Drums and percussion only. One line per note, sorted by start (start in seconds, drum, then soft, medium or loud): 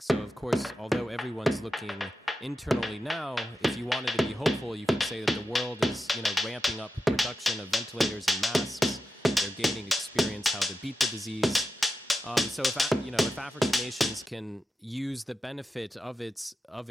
0.10 kick loud
0.10 closed hi-hat medium
0.53 kick loud
0.53 closed hi-hat soft
0.61 closed hi-hat soft
0.65 closed hi-hat medium
0.70 closed hi-hat soft
0.92 kick medium
0.92 closed hi-hat medium
1.19 closed hi-hat medium
1.46 kick medium
1.46 closed hi-hat medium
1.73 closed hi-hat medium
1.89 closed hi-hat medium
2.01 closed hi-hat medium
2.28 closed hi-hat medium
2.71 kick loud
2.71 closed hi-hat soft
2.83 closed hi-hat medium
3.10 closed hi-hat medium
3.37 closed hi-hat medium
3.64 kick medium
3.64 closed hi-hat medium
3.92 closed hi-hat medium
4.07 closed hi-hat medium
4.19 kick loud
4.19 closed hi-hat medium
4.46 kick loud
4.46 closed hi-hat medium
4.89 kick loud
4.89 closed hi-hat soft
5.01 closed hi-hat medium
5.28 kick medium
5.28 closed hi-hat medium
5.55 closed hi-hat medium
5.82 kick loud
5.82 closed hi-hat medium
6.10 closed hi-hat medium
6.25 closed hi-hat medium
6.37 closed hi-hat medium
6.64 closed hi-hat medium
7.07 kick loud
7.19 closed hi-hat medium
7.46 closed hi-hat medium
7.73 closed hi-hat medium
8.00 kick medium
8.00 closed hi-hat medium
8.28 closed hi-hat medium
8.43 closed hi-hat medium
8.55 kick loud
8.55 closed hi-hat medium
8.82 kick loud
8.82 closed hi-hat medium
9.25 kick loud
9.25 closed hi-hat soft
9.37 closed hi-hat medium
9.64 kick medium
9.64 closed hi-hat medium
9.91 closed hi-hat medium
10.19 kick loud
10.19 closed hi-hat medium
10.46 closed hi-hat medium
10.62 closed hi-hat medium
11.01 closed hi-hat medium
11.43 kick loud
11.43 closed hi-hat soft
11.55 closed hi-hat medium
11.83 closed hi-hat medium
12.10 closed hi-hat medium
12.37 kick medium
12.37 closed hi-hat medium
12.65 closed hi-hat medium
12.80 closed hi-hat medium
12.92 kick medium
13.19 kick loud
13.19 closed hi-hat medium
13.62 kick medium
13.62 closed hi-hat soft
13.73 closed hi-hat medium
14.01 kick medium
14.01 closed hi-hat medium